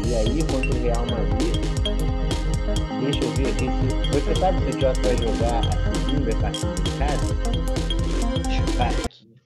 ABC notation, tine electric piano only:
X:1
M:4/4
L:1/16
Q:"Swing 16ths" 1/4=132
K:Fm
V:1 name="Tine electric piano" clef=bass
E, z A, E, C E, E E, z A, E, C E, E E, z | A, E, C E, E E, z A, E, C E, E E, z A, E, | C E, E E, z A, E, C E, E E, z A, E, C E, | E E, z A, E, C E, E E, z F, E, E, F, E, E |
z B, =E, C E, =E E, z B, E, C E, E E, z2 |]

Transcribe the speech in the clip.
E aí, contra o Real Madrid, deixa eu ver aqui se. Você sabe se o Chelsea vai jogar a segunda partida em casa? Deixa eu vai... ver aqui.